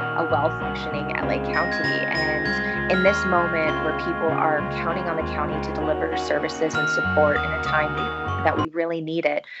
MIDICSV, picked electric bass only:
0, 0, Header, 1, 2, 480
1, 0, Start_track
1, 0, Tempo, 612245
1, 958, Time_signature, 4, 2, 24, 8
1, 6780, End_track
2, 0, Start_track
2, 0, Title_t, "Picked electric bass"
2, 0, Program_c, 0, 34
2, 0, Note_on_c, 0, 46, 87
2, 236, Note_on_c, 0, 34, 88
2, 248, Note_off_c, 0, 46, 0
2, 429, Note_off_c, 0, 34, 0
2, 479, Note_on_c, 0, 36, 92
2, 671, Note_off_c, 0, 36, 0
2, 721, Note_on_c, 0, 36, 91
2, 912, Note_off_c, 0, 36, 0
2, 959, Note_on_c, 0, 37, 108
2, 1343, Note_off_c, 0, 37, 0
2, 1438, Note_on_c, 0, 49, 102
2, 1630, Note_off_c, 0, 49, 0
2, 1680, Note_on_c, 0, 37, 84
2, 1871, Note_off_c, 0, 37, 0
2, 1919, Note_on_c, 0, 36, 101
2, 2111, Note_off_c, 0, 36, 0
2, 2159, Note_on_c, 0, 37, 85
2, 2351, Note_off_c, 0, 37, 0
2, 2400, Note_on_c, 0, 39, 97
2, 2591, Note_off_c, 0, 39, 0
2, 2638, Note_on_c, 0, 36, 92
2, 2830, Note_off_c, 0, 36, 0
2, 2874, Note_on_c, 0, 37, 114
2, 3260, Note_off_c, 0, 37, 0
2, 3358, Note_on_c, 0, 49, 99
2, 3599, Note_on_c, 0, 37, 84
2, 3611, Note_off_c, 0, 49, 0
2, 3983, Note_off_c, 0, 37, 0
2, 4079, Note_on_c, 0, 39, 81
2, 4271, Note_off_c, 0, 39, 0
2, 4320, Note_on_c, 0, 37, 107
2, 4553, Note_off_c, 0, 37, 0
2, 4553, Note_on_c, 0, 39, 106
2, 5131, Note_off_c, 0, 39, 0
2, 5280, Note_on_c, 0, 51, 108
2, 5471, Note_off_c, 0, 51, 0
2, 5518, Note_on_c, 0, 42, 90
2, 5710, Note_off_c, 0, 42, 0
2, 5761, Note_on_c, 0, 39, 97
2, 5952, Note_off_c, 0, 39, 0
2, 5998, Note_on_c, 0, 37, 92
2, 6238, Note_off_c, 0, 37, 0
2, 6238, Note_on_c, 0, 39, 102
2, 6430, Note_off_c, 0, 39, 0
2, 6477, Note_on_c, 0, 30, 94
2, 6670, Note_off_c, 0, 30, 0
2, 6719, Note_on_c, 0, 32, 112
2, 6780, Note_off_c, 0, 32, 0
2, 6780, End_track
0, 0, End_of_file